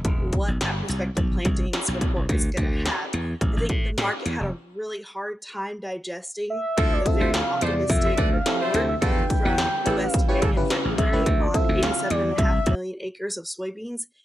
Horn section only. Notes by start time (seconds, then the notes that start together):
6.77 F3 E4 A4
7.20 A3 F4 C5
7.61 A3 F4 C5
8.04 C4 A4 E5
8.17 D4 B4 D5
8.60 A3 F4 C5
9.02 A3 F4 A4
9.44 G3 E4 B4
9.85 E3 C#4 A4
10.29 A3 G4 C#5
10.42 E3 C#4 A4